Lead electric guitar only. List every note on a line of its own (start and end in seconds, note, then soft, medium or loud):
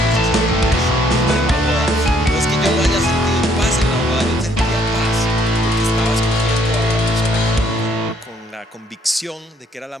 0.00 0.14 E4 medium
0.00 0.15 E5 loud
0.16 0.69 A4 medium
0.16 0.69 A5 medium
1.30 1.49 B3 medium
1.30 1.48 B4 loud
1.50 1.68 D4 medium
1.50 1.69 D5 medium
1.68 2.05 A4 medium
1.68 2.08 A5 medium
2.06 2.26 G#4 medium
2.06 2.24 G#5 loud
2.26 2.63 F#4 medium
2.26 2.66 F#5 loud
2.64 3.02 E4 medium
2.64 3.04 E5 medium
3.04 4.17 G#4 medium
3.04 4.15 G#5 medium
4.61 7.63 A5 medium